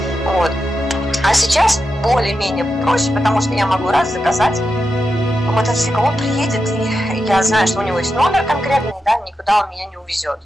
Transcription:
Already playing: double bass section C#2, cello section C#3, viola section G#3, french horn section E4, violin section C#5 E5
0.76 french horn section C#4
1.10 french horn section G#3
2.43 double bass section A1, cello section A2, viola section B3, french horn section C#4, violin section E5
3.10 violin section B4
3.78 french horn section F#4
5.14 french horn section E4
6.13 french horn section C#4
6.47 french horn section A3
7.47 french horn section E4
7.64 french horn section F#4
7.80 double bass section E1, cello section E2, viola section B3, french horn section G#4, violin section B4 E5
8.83 french horn section A4

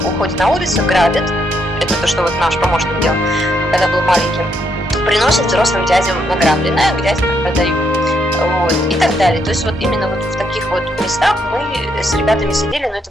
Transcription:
Already playing: grand piano D#3 G3 C#4 D#4 A#4, tonewheel organ D#3 A#3 C#4 G4
0.00 fingered electric bass F1, tonewheel organ G5, ride bell, tambourine
0.19 tonewheel organ F5
0.38 fingered electric bass G1, tonewheel organ D#5, ride bell
0.72 grand piano G#3 D#4, tonewheel organ G#3 C4 G5, kick
0.76 fingered electric bass G#1, grand piano G#2 C5 G5, tonewheel organ D#3, saxophone section C4 D#4 G#4, ride bell, tambourine
1.14 ride bell
1.51 ride bell, tambourine
1.88 fingered electric bass G#1, saxophone section D#4 G4 A#4, snare, ride bell, tambourine
2.27 fingered electric bass F1, ride bell, tambourine
2.64 fingered electric bass G1, kick, ride bell
2.98 grand piano G#2 G#3 D#4, tonewheel organ D#3 G#3 C4 F4, kick, ride bell, tambourine
3.02 fingered electric bass G#1, saxophone section D#4 F4 C5, grand piano F4 C5
3.40 ride bell
3.78 saxophone section F4 C5, ride bell, tambourine
3.82 saxophone section D#4
4.14 fingered electric bass G#1, snare, ride bell, tambourine
4.53 fingered electric bass G1, ride bell, tambourine
4.90 fingered electric bass G#1, saxophone section G#4, kick, ride bell
5.27 fingered electric bass A#1, grand piano A#2 D3 G#3 F4, tonewheel organ D3 G#3 A#3 F4, saxophone section D4 A#4, kick, ride bell, tambourine
5.31 saxophone section F4, grand piano A#4
5.67 ride bell
6.05 saxophone section A#3 C#4 G4, ride bell, tambourine
6.40 fingered electric bass D#2, tonewheel organ D#3 A#3 C#4 G4, grand piano D#3 G3 C#4 D#4 A#4, snare, ride bell, tambourine
6.80 fingered electric bass C2, saxophone section A#4, ride bell, tambourine
7.18 fingered electric bass C#2, saxophone section A#4, kick, ride bell
7.54 fingered electric bass D#2, tonewheel organ D#3 G#3 C4 G#4, grand piano D#3 G#3 C4 D#4 C5, kick, ride bell, tambourine
7.59 saxophone section D#4 G#4 C5
7.94 ride bell
8.32 ride bell, tambourine
8.69 fingered electric bass D#2, tonewheel organ D#3 A#3 C#4 F#4, grand piano D#3 A#3 C#4 D#4 A4, snare, tambourine
8.76 grand piano A#4, tonewheel organ G5
8.91 snare
9.08 fingered electric bass F1, snare, tambourine
9.27 mid tom
9.47 fingered electric bass G1, floor tom
9.66 floor tom
9.81 fingered electric bass G#1, grand piano G#2 G#3 C4 C5, tonewheel organ G#3 C4 G4 A#4, kick
9.85 saxophone section D#4 G4 C5, grand piano G4 A#4, closed hi-hat
10.23 closed hi-hat
10.61 closed hi-hat
10.98 saxophone section D#4 G4 A#4, grand piano A#4, snare, closed hi-hat
11.37 closed hi-hat
11.75 fingered electric bass C#2, closed hi-hat
12.10 fingered electric bass D#2, grand piano D#3 A#3 D#4 G#4, tonewheel organ G#3 C#4 D#4 A#4, kick, closed hi-hat
12.14 saxophone section C#4 G#4, grand piano G4 C#5
12.21 grand piano G#4
12.50 closed hi-hat

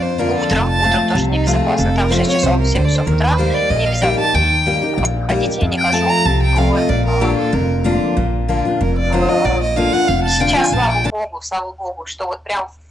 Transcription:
Already playing: upright bass F2, steel-string acoustic guitar F2
0.02 fiddle C5
0.18 steel-string acoustic guitar D3 A#3 D4 F4, fiddle A#4
0.35 fiddle A4
0.51 upright bass F1, steel-string acoustic guitar F2, fiddle A5
0.68 fiddle A5
0.82 steel-string acoustic guitar F3 A3 C4 F4
1.15 upright bass C2, steel-string acoustic guitar C3
1.32 fiddle D#4
1.47 steel-string acoustic guitar F3 A3 C4 F4, fiddle F4
1.63 fiddle G#4
1.78 upright bass F1, steel-string acoustic guitar F2, fiddle A4
1.96 fiddle A#4
2.10 steel-string acoustic guitar F3 A3 C4 F4, fiddle C5
2.27 steel-string acoustic guitar C4 F4, fiddle C#5
2.43 upright bass C2, steel-string acoustic guitar C3, fiddle C5
2.59 fiddle A#4
2.74 upright bass D2, steel-string acoustic guitar D3, fiddle C5
2.85 fiddle D5
2.95 fiddle C5
3.06 upright bass D#2, steel-string acoustic guitar D#3, fiddle A#4
3.22 fiddle B4
3.37 steel-string acoustic guitar G3 A#3 D#4 G4, fiddle C5
3.54 fiddle D5
3.70 upright bass A#1, steel-string acoustic guitar A#2, fiddle D#5
3.86 fiddle F5
4.01 steel-string acoustic guitar G3 A#3 D#4 G4, fiddle G5
4.18 steel-string acoustic guitar D#4 G4, fiddle A5
4.34 upright bass D#2, steel-string acoustic guitar D#3, fiddle G5
4.66 steel-string acoustic guitar G3 A#3 D#4 G4
4.82 steel-string acoustic guitar D#4 G4
4.98 upright bass A#1, steel-string acoustic guitar A#2
5.29 steel-string acoustic guitar G3 A#3 D#4 G4
5.45 steel-string acoustic guitar D#4 G4
5.61 steel-string acoustic guitar F2, upright bass F2
5.78 fiddle G5
5.92 steel-string acoustic guitar F3 A3 C4 F4, fiddle A5
6.09 fiddle A#5
6.25 upright bass C2, steel-string acoustic guitar C3, fiddle A5
6.42 fiddle G5
6.56 steel-string acoustic guitar F3 A3 C4 F4, fiddle F5
6.74 fiddle D#5
6.89 upright bass A#1, steel-string acoustic guitar A#2, fiddle D5
7.05 fiddle A#4
7.20 steel-string acoustic guitar D3 A#3 D4 F4, fiddle G4
7.38 fiddle A4
7.53 upright bass F1, steel-string acoustic guitar F2, fiddle A#4
7.84 steel-string acoustic guitar D3 A#3 D4 F4
8.17 upright bass A#1, steel-string acoustic guitar A#2
8.48 steel-string acoustic guitar D3 A#3 D4 F4
8.65 steel-string acoustic guitar D4 F4
8.81 upright bass F1, steel-string acoustic guitar F2, fiddle A#4
8.97 fiddle D5
9.12 steel-string acoustic guitar D3 A#3 D4 F4, fiddle C5
9.29 steel-string acoustic guitar D4 F4, fiddle D#5
9.44 upright bass A#1, steel-string acoustic guitar A#2, fiddle D5
9.61 fiddle D#5
9.76 steel-string acoustic guitar D3 A#3 D4 F4, fiddle F5
9.92 steel-string acoustic guitar D4 F4, fiddle F#5
10.08 upright bass F1, steel-string acoustic guitar F2, fiddle F5
10.23 fiddle A5
10.39 steel-string acoustic guitar D3 A#3 D4 F4, fiddle G5
10.55 steel-string acoustic guitar D4 F4, fiddle G#5
10.72 upright bass A#1, steel-string acoustic guitar A#2, fiddle A5
10.89 fiddle G5
11.04 steel-string acoustic guitar D3 A#3 D4 F4, fiddle A5

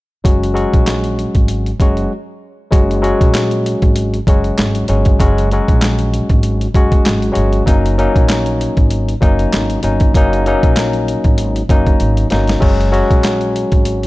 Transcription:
0.24 upright bass F#1, tine electric piano F#3 G#3 C#4 F#4, kick, closed hi-hat
0.43 closed hi-hat
0.54 tine electric piano F#3 G#3 C#4 F#4, closed hi-hat
0.74 upright bass A#1, kick, closed hi-hat
0.86 snare, clap, closed hi-hat
1.04 closed hi-hat
1.19 closed hi-hat
1.35 upright bass G#1, kick, closed hi-hat
1.48 closed hi-hat
1.66 closed hi-hat
1.80 upright bass F#1, tine electric piano F#3 G#3 C#4 F#4, kick, closed hi-hat
1.97 closed hi-hat
2.70 upright bass F#1, tine electric piano F#3 G#3 C#4 F#4, kick, closed hi-hat
2.91 closed hi-hat
3.02 tine electric piano F#3 G#3 C#4 F#4, closed hi-hat
3.21 upright bass A#1, kick, closed hi-hat
3.34 snare, clap, closed hi-hat
3.51 closed hi-hat
3.66 closed hi-hat
3.82 upright bass G#1, kick, closed hi-hat
3.96 closed hi-hat
4.14 closed hi-hat
4.27 upright bass F#1, tine electric piano F#3 G#3 C#4 F#4, kick, closed hi-hat
4.44 closed hi-hat
4.58 upright bass G#1, snare, clap, closed hi-hat
4.75 closed hi-hat
4.88 upright bass G1, tine electric piano F#3 G#3 C#4 F#4, closed hi-hat
5.05 kick, closed hi-hat
5.19 upright bass F#1, tine electric piano F#3 G#3 C#4 F#4, kick, closed hi-hat
5.38 closed hi-hat
5.51 tine electric piano F#3 G#3 C#4 F#4, closed hi-hat
5.68 upright bass A#1, kick, closed hi-hat
5.81 snare, clap, closed hi-hat
5.99 closed hi-hat
6.14 closed hi-hat
6.29 upright bass G#1, kick, closed hi-hat
6.43 closed hi-hat
6.61 closed hi-hat
6.74 upright bass F#1, tine electric piano F#3 G#3 C#4 F#4, kick, closed hi-hat
6.92 kick, closed hi-hat
7.05 upright bass G#1, snare, clap, closed hi-hat
7.22 closed hi-hat
7.32 tine electric piano F#3 G#3 C#4 F#4, closed hi-hat
7.37 upright bass G1
7.53 closed hi-hat
7.66 upright bass F#1, tine electric piano F#3 A#3 C#4 D#4, kick, closed hi-hat
7.86 closed hi-hat
7.98 tine electric piano F#3 A#3 C#4 D#4, closed hi-hat
8.16 upright bass A#1, kick, closed hi-hat
8.29 snare, clap, closed hi-hat
8.46 closed hi-hat
8.61 closed hi-hat
8.77 upright bass G#1, kick, closed hi-hat
8.90 closed hi-hat
9.09 closed hi-hat
9.21 upright bass F#1, tine electric piano F#3 A#3 C#4 D#4, kick, closed hi-hat
9.39 closed hi-hat
9.52 upright bass G#1, snare, clap, closed hi-hat
9.70 closed hi-hat
9.83 upright bass G1, tine electric piano F#3 A#3 C#4 D#4, closed hi-hat
10.00 kick, closed hi-hat
10.14 upright bass F#1, tine electric piano F#3 A#3 C#4 D#4, kick, closed hi-hat
10.33 closed hi-hat
10.46 tine electric piano F#3 A#3 C#4 D#4, closed hi-hat
10.63 upright bass A#1, kick, closed hi-hat
10.76 snare, clap, closed hi-hat
10.93 closed hi-hat
11.08 closed hi-hat
11.24 upright bass G#1, kick, closed hi-hat
11.38 closed hi-hat
11.56 closed hi-hat
11.69 upright bass F#1, tine electric piano F#3 A#3 C#4 D#4, kick, closed hi-hat
11.87 kick, closed hi-hat
12.00 upright bass G#1, closed hi-hat
12.17 closed hi-hat
12.30 upright bass G1, tine electric piano F#3 A#3 C#4 D#4, snare, closed hi-hat
12.47 snare, closed hi-hat
12.60 upright bass F#1, tine electric piano F#3 G#3 C#4 F#4, kick, crash
12.81 closed hi-hat
12.91 tine electric piano F#3 G#3 C#4 F#4, closed hi-hat
13.11 upright bass A#1, kick, closed hi-hat
13.23 snare, clap, closed hi-hat
13.41 closed hi-hat
13.56 closed hi-hat
13.72 upright bass G#1, kick, closed hi-hat
13.85 closed hi-hat
14.03 closed hi-hat

